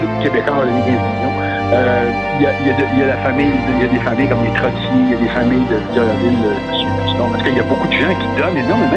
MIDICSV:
0, 0, Header, 1, 10, 480
1, 0, Start_track
1, 0, Tempo, 879765
1, 363, Time_signature, 3, 2, 24, 8
1, 1812, Tempo, 857143
1, 3252, Tempo, 887574
1, 4909, End_track
2, 0, Start_track
2, 0, Title_t, "Flute"
2, 0, Program_c, 0, 73
2, 0, Note_on_c, 0, 77, 62
2, 342, Note_off_c, 0, 77, 0
2, 366, Note_on_c, 0, 79, 64
2, 3095, Note_off_c, 0, 79, 0
2, 3253, Note_on_c, 0, 82, 59
2, 4693, Note_on_c, 0, 81, 58
2, 4701, Note_off_c, 0, 82, 0
2, 4909, Note_off_c, 0, 81, 0
2, 4909, End_track
3, 0, Start_track
3, 0, Title_t, "Violin section"
3, 0, Program_c, 1, 48
3, 18, Note_on_c, 1, 69, 56
3, 131, Note_off_c, 1, 69, 0
3, 135, Note_on_c, 1, 72, 48
3, 248, Note_off_c, 1, 72, 0
3, 250, Note_on_c, 1, 69, 46
3, 366, Note_off_c, 1, 69, 0
3, 373, Note_on_c, 1, 74, 58
3, 480, Note_off_c, 1, 74, 0
3, 491, Note_on_c, 1, 70, 52
3, 607, Note_off_c, 1, 70, 0
3, 609, Note_on_c, 1, 74, 52
3, 727, Note_off_c, 1, 74, 0
3, 732, Note_on_c, 1, 70, 52
3, 848, Note_on_c, 1, 74, 55
3, 849, Note_off_c, 1, 70, 0
3, 960, Note_off_c, 1, 74, 0
3, 966, Note_on_c, 1, 70, 51
3, 1088, Note_off_c, 1, 70, 0
3, 1094, Note_on_c, 1, 74, 60
3, 1212, Note_on_c, 1, 70, 56
3, 1213, Note_off_c, 1, 74, 0
3, 1328, Note_on_c, 1, 74, 54
3, 1334, Note_off_c, 1, 70, 0
3, 1443, Note_off_c, 1, 74, 0
3, 1449, Note_on_c, 1, 70, 53
3, 1571, Note_on_c, 1, 74, 49
3, 1573, Note_off_c, 1, 70, 0
3, 1693, Note_off_c, 1, 74, 0
3, 1695, Note_on_c, 1, 70, 51
3, 1804, Note_off_c, 1, 70, 0
3, 1811, Note_on_c, 1, 70, 61
3, 1923, Note_off_c, 1, 70, 0
3, 1933, Note_on_c, 1, 74, 56
3, 2048, Note_on_c, 1, 70, 53
3, 2052, Note_off_c, 1, 74, 0
3, 2164, Note_on_c, 1, 74, 49
3, 2168, Note_off_c, 1, 70, 0
3, 2284, Note_on_c, 1, 70, 49
3, 2286, Note_off_c, 1, 74, 0
3, 2398, Note_off_c, 1, 70, 0
3, 2405, Note_on_c, 1, 74, 50
3, 2523, Note_on_c, 1, 70, 57
3, 2528, Note_off_c, 1, 74, 0
3, 2645, Note_on_c, 1, 74, 55
3, 2649, Note_off_c, 1, 70, 0
3, 2768, Note_on_c, 1, 70, 59
3, 2770, Note_off_c, 1, 74, 0
3, 2882, Note_off_c, 1, 70, 0
3, 2888, Note_on_c, 1, 74, 56
3, 3004, Note_on_c, 1, 70, 52
3, 3010, Note_off_c, 1, 74, 0
3, 3125, Note_on_c, 1, 74, 50
3, 3128, Note_off_c, 1, 70, 0
3, 3246, Note_on_c, 1, 79, 61
3, 3249, Note_off_c, 1, 74, 0
3, 3358, Note_off_c, 1, 79, 0
3, 3358, Note_on_c, 1, 76, 54
3, 3479, Note_on_c, 1, 79, 52
3, 3483, Note_off_c, 1, 76, 0
3, 3599, Note_on_c, 1, 76, 54
3, 3605, Note_off_c, 1, 79, 0
3, 3721, Note_on_c, 1, 79, 52
3, 3725, Note_off_c, 1, 76, 0
3, 3838, Note_off_c, 1, 79, 0
3, 3845, Note_on_c, 1, 76, 50
3, 3965, Note_on_c, 1, 79, 57
3, 3970, Note_off_c, 1, 76, 0
3, 4084, Note_on_c, 1, 76, 53
3, 4090, Note_off_c, 1, 79, 0
3, 4206, Note_on_c, 1, 79, 54
3, 4210, Note_off_c, 1, 76, 0
3, 4322, Note_off_c, 1, 79, 0
3, 4328, Note_on_c, 1, 76, 55
3, 4445, Note_on_c, 1, 79, 48
3, 4451, Note_off_c, 1, 76, 0
3, 4565, Note_on_c, 1, 76, 53
3, 4569, Note_off_c, 1, 79, 0
3, 4689, Note_off_c, 1, 76, 0
3, 4691, Note_on_c, 1, 81, 57
3, 4803, Note_off_c, 1, 81, 0
3, 4810, Note_on_c, 1, 77, 49
3, 4909, Note_off_c, 1, 77, 0
3, 4909, End_track
4, 0, Start_track
4, 0, Title_t, "Clarinet"
4, 0, Program_c, 2, 71
4, 0, Note_on_c, 2, 72, 66
4, 342, Note_off_c, 2, 72, 0
4, 366, Note_on_c, 2, 74, 68
4, 3095, Note_off_c, 2, 74, 0
4, 3247, Note_on_c, 2, 72, 63
4, 4909, Note_off_c, 2, 72, 0
4, 4909, End_track
5, 0, Start_track
5, 0, Title_t, "Violin section"
5, 0, Program_c, 3, 48
5, 10, Note_on_c, 3, 69, 50
5, 127, Note_off_c, 3, 69, 0
5, 133, Note_on_c, 3, 65, 49
5, 239, Note_on_c, 3, 69, 49
5, 247, Note_off_c, 3, 65, 0
5, 359, Note_on_c, 3, 67, 56
5, 360, Note_off_c, 3, 69, 0
5, 472, Note_off_c, 3, 67, 0
5, 482, Note_on_c, 3, 70, 53
5, 603, Note_off_c, 3, 70, 0
5, 608, Note_on_c, 3, 67, 50
5, 727, Note_off_c, 3, 67, 0
5, 727, Note_on_c, 3, 70, 51
5, 847, Note_off_c, 3, 70, 0
5, 854, Note_on_c, 3, 67, 52
5, 963, Note_off_c, 3, 67, 0
5, 972, Note_on_c, 3, 70, 50
5, 1091, Note_off_c, 3, 70, 0
5, 1093, Note_on_c, 3, 67, 50
5, 1213, Note_off_c, 3, 67, 0
5, 1214, Note_on_c, 3, 70, 52
5, 1334, Note_off_c, 3, 70, 0
5, 1335, Note_on_c, 3, 67, 59
5, 1447, Note_off_c, 3, 67, 0
5, 1458, Note_on_c, 3, 70, 52
5, 1574, Note_on_c, 3, 67, 49
5, 1577, Note_off_c, 3, 70, 0
5, 1692, Note_on_c, 3, 70, 50
5, 1695, Note_off_c, 3, 67, 0
5, 1812, Note_off_c, 3, 70, 0
5, 1816, Note_on_c, 3, 67, 62
5, 1926, Note_off_c, 3, 67, 0
5, 1937, Note_on_c, 3, 70, 53
5, 2049, Note_on_c, 3, 67, 56
5, 2054, Note_off_c, 3, 70, 0
5, 2164, Note_on_c, 3, 70, 50
5, 2169, Note_off_c, 3, 67, 0
5, 2282, Note_on_c, 3, 67, 58
5, 2286, Note_off_c, 3, 70, 0
5, 2397, Note_off_c, 3, 67, 0
5, 2408, Note_on_c, 3, 70, 53
5, 2529, Note_on_c, 3, 67, 54
5, 2530, Note_off_c, 3, 70, 0
5, 2651, Note_off_c, 3, 67, 0
5, 2657, Note_on_c, 3, 70, 52
5, 2768, Note_on_c, 3, 67, 57
5, 2776, Note_off_c, 3, 70, 0
5, 2883, Note_off_c, 3, 67, 0
5, 2890, Note_on_c, 3, 70, 57
5, 3011, Note_off_c, 3, 70, 0
5, 3015, Note_on_c, 3, 67, 56
5, 3133, Note_off_c, 3, 67, 0
5, 3133, Note_on_c, 3, 70, 53
5, 3243, Note_off_c, 3, 70, 0
5, 3250, Note_on_c, 3, 70, 53
5, 3360, Note_off_c, 3, 70, 0
5, 3365, Note_on_c, 3, 72, 52
5, 3481, Note_on_c, 3, 70, 58
5, 3487, Note_off_c, 3, 72, 0
5, 3599, Note_on_c, 3, 72, 53
5, 3605, Note_off_c, 3, 70, 0
5, 3720, Note_on_c, 3, 70, 57
5, 3726, Note_off_c, 3, 72, 0
5, 3838, Note_off_c, 3, 70, 0
5, 3845, Note_on_c, 3, 72, 51
5, 3965, Note_on_c, 3, 70, 56
5, 3969, Note_off_c, 3, 72, 0
5, 4087, Note_on_c, 3, 72, 52
5, 4090, Note_off_c, 3, 70, 0
5, 4210, Note_on_c, 3, 70, 54
5, 4211, Note_off_c, 3, 72, 0
5, 4324, Note_off_c, 3, 70, 0
5, 4329, Note_on_c, 3, 72, 51
5, 4451, Note_off_c, 3, 72, 0
5, 4453, Note_on_c, 3, 70, 50
5, 4571, Note_on_c, 3, 72, 50
5, 4573, Note_off_c, 3, 70, 0
5, 4692, Note_off_c, 3, 72, 0
5, 4692, Note_on_c, 3, 69, 55
5, 4804, Note_off_c, 3, 69, 0
5, 4817, Note_on_c, 3, 72, 47
5, 4909, Note_off_c, 3, 72, 0
5, 4909, End_track
6, 0, Start_track
6, 0, Title_t, "Viola section"
6, 0, Program_c, 4, 48
6, 9, Note_on_c, 4, 60, 52
6, 125, Note_on_c, 4, 57, 53
6, 127, Note_off_c, 4, 60, 0
6, 244, Note_off_c, 4, 57, 0
6, 246, Note_on_c, 4, 60, 51
6, 364, Note_off_c, 4, 60, 0
6, 364, Note_on_c, 4, 58, 59
6, 475, Note_off_c, 4, 58, 0
6, 483, Note_on_c, 4, 62, 52
6, 603, Note_off_c, 4, 62, 0
6, 603, Note_on_c, 4, 58, 51
6, 724, Note_off_c, 4, 58, 0
6, 728, Note_on_c, 4, 62, 50
6, 847, Note_off_c, 4, 62, 0
6, 849, Note_on_c, 4, 58, 54
6, 960, Note_off_c, 4, 58, 0
6, 968, Note_on_c, 4, 62, 54
6, 1087, Note_on_c, 4, 58, 61
6, 1089, Note_off_c, 4, 62, 0
6, 1210, Note_off_c, 4, 58, 0
6, 1210, Note_on_c, 4, 62, 54
6, 1331, Note_on_c, 4, 58, 51
6, 1332, Note_off_c, 4, 62, 0
6, 1445, Note_off_c, 4, 58, 0
6, 1452, Note_on_c, 4, 62, 55
6, 1573, Note_on_c, 4, 58, 54
6, 1574, Note_off_c, 4, 62, 0
6, 1694, Note_off_c, 4, 58, 0
6, 1696, Note_on_c, 4, 62, 53
6, 1814, Note_off_c, 4, 62, 0
6, 1814, Note_on_c, 4, 58, 66
6, 1925, Note_off_c, 4, 58, 0
6, 1933, Note_on_c, 4, 62, 58
6, 2050, Note_on_c, 4, 58, 56
6, 2052, Note_off_c, 4, 62, 0
6, 2169, Note_off_c, 4, 58, 0
6, 2169, Note_on_c, 4, 62, 56
6, 2286, Note_on_c, 4, 58, 54
6, 2288, Note_off_c, 4, 62, 0
6, 2399, Note_off_c, 4, 58, 0
6, 2410, Note_on_c, 4, 62, 53
6, 2527, Note_on_c, 4, 58, 59
6, 2531, Note_off_c, 4, 62, 0
6, 2650, Note_off_c, 4, 58, 0
6, 2650, Note_on_c, 4, 62, 53
6, 2767, Note_on_c, 4, 58, 57
6, 2773, Note_off_c, 4, 62, 0
6, 2882, Note_off_c, 4, 58, 0
6, 2889, Note_on_c, 4, 62, 53
6, 3007, Note_on_c, 4, 58, 53
6, 3011, Note_off_c, 4, 62, 0
6, 3125, Note_on_c, 4, 62, 55
6, 3130, Note_off_c, 4, 58, 0
6, 3249, Note_off_c, 4, 62, 0
6, 3250, Note_on_c, 4, 58, 64
6, 3361, Note_off_c, 4, 58, 0
6, 3370, Note_on_c, 4, 60, 55
6, 3489, Note_off_c, 4, 60, 0
6, 3493, Note_on_c, 4, 58, 55
6, 3611, Note_off_c, 4, 58, 0
6, 3611, Note_on_c, 4, 60, 58
6, 3731, Note_off_c, 4, 60, 0
6, 3731, Note_on_c, 4, 58, 48
6, 3844, Note_off_c, 4, 58, 0
6, 3853, Note_on_c, 4, 60, 53
6, 3973, Note_on_c, 4, 58, 60
6, 3974, Note_off_c, 4, 60, 0
6, 4093, Note_on_c, 4, 60, 56
6, 4094, Note_off_c, 4, 58, 0
6, 4214, Note_off_c, 4, 60, 0
6, 4215, Note_on_c, 4, 58, 59
6, 4327, Note_off_c, 4, 58, 0
6, 4333, Note_on_c, 4, 60, 51
6, 4452, Note_on_c, 4, 58, 52
6, 4454, Note_off_c, 4, 60, 0
6, 4570, Note_on_c, 4, 60, 53
6, 4573, Note_off_c, 4, 58, 0
6, 4691, Note_off_c, 4, 60, 0
6, 4692, Note_on_c, 4, 57, 57
6, 4804, Note_off_c, 4, 57, 0
6, 4811, Note_on_c, 4, 60, 49
6, 4909, Note_off_c, 4, 60, 0
6, 4909, End_track
7, 0, Start_track
7, 0, Title_t, "French horn section"
7, 0, Program_c, 5, 60
7, 0, Note_on_c, 5, 57, 57
7, 0, Note_on_c, 5, 65, 60
7, 337, Note_off_c, 5, 65, 0
7, 338, Note_off_c, 5, 57, 0
7, 357, Note_on_c, 5, 62, 59
7, 361, Note_on_c, 5, 58, 64
7, 1719, Note_off_c, 5, 58, 0
7, 1812, Note_on_c, 5, 55, 62
7, 3227, Note_off_c, 5, 62, 0
7, 3230, Note_off_c, 5, 55, 0
7, 3254, Note_on_c, 5, 52, 61
7, 3254, Note_on_c, 5, 60, 63
7, 4693, Note_on_c, 5, 53, 55
7, 4694, Note_off_c, 5, 52, 0
7, 4909, Note_off_c, 5, 53, 0
7, 4909, Note_off_c, 5, 60, 0
7, 4909, End_track
8, 0, Start_track
8, 0, Title_t, "Bassoon"
8, 0, Program_c, 6, 70
8, 0, Note_on_c, 6, 57, 59
8, 363, Note_on_c, 6, 58, 55
8, 371, Note_off_c, 6, 57, 0
8, 1678, Note_off_c, 6, 58, 0
8, 1815, Note_on_c, 6, 55, 58
8, 3231, Note_off_c, 6, 55, 0
8, 3250, Note_on_c, 6, 52, 64
8, 4670, Note_off_c, 6, 52, 0
8, 4696, Note_on_c, 6, 53, 57
8, 4909, Note_off_c, 6, 53, 0
8, 4909, End_track
9, 0, Start_track
9, 0, Title_t, "Cello section"
9, 0, Program_c, 7, 48
9, 0, Note_on_c, 7, 45, 72
9, 310, Note_off_c, 7, 45, 0
9, 363, Note_on_c, 7, 43, 65
9, 788, Note_off_c, 7, 43, 0
9, 846, Note_on_c, 7, 43, 66
9, 1275, Note_off_c, 7, 43, 0
9, 1334, Note_on_c, 7, 43, 68
9, 1758, Note_off_c, 7, 43, 0
9, 1811, Note_on_c, 7, 46, 77
9, 2231, Note_off_c, 7, 46, 0
9, 2287, Note_on_c, 7, 46, 65
9, 2715, Note_off_c, 7, 46, 0
9, 2773, Note_on_c, 7, 46, 74
9, 3196, Note_off_c, 7, 46, 0
9, 3252, Note_on_c, 7, 43, 74
9, 3673, Note_off_c, 7, 43, 0
9, 3732, Note_on_c, 7, 43, 69
9, 4158, Note_off_c, 7, 43, 0
9, 4214, Note_on_c, 7, 43, 67
9, 4637, Note_off_c, 7, 43, 0
9, 4694, Note_on_c, 7, 45, 65
9, 4909, Note_off_c, 7, 45, 0
9, 4909, End_track
10, 0, Start_track
10, 0, Title_t, "Double bass section"
10, 0, Program_c, 8, 48
10, 0, Note_on_c, 8, 33, 61
10, 309, Note_off_c, 8, 33, 0
10, 367, Note_on_c, 8, 31, 70
10, 790, Note_off_c, 8, 31, 0
10, 846, Note_on_c, 8, 31, 70
10, 1275, Note_off_c, 8, 31, 0
10, 1334, Note_on_c, 8, 31, 63
10, 1758, Note_off_c, 8, 31, 0
10, 1811, Note_on_c, 8, 34, 73
10, 2232, Note_off_c, 8, 34, 0
10, 2287, Note_on_c, 8, 34, 67
10, 2715, Note_off_c, 8, 34, 0
10, 2772, Note_on_c, 8, 34, 70
10, 3195, Note_off_c, 8, 34, 0
10, 3252, Note_on_c, 8, 31, 71
10, 3674, Note_off_c, 8, 31, 0
10, 3731, Note_on_c, 8, 31, 71
10, 4158, Note_off_c, 8, 31, 0
10, 4215, Note_on_c, 8, 31, 67
10, 4637, Note_off_c, 8, 31, 0
10, 4694, Note_on_c, 8, 33, 66
10, 4909, Note_off_c, 8, 33, 0
10, 4909, End_track
0, 0, End_of_file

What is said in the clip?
Québécois a donné 15 millions. Euh, Il y, a, il y a y a la famille, il y a des familles comme les Trottiers, il y a des familles de Victoriaville, euh, je me souviens plus. En tout cas, il y a beaucoup de gens qui donnent énormément.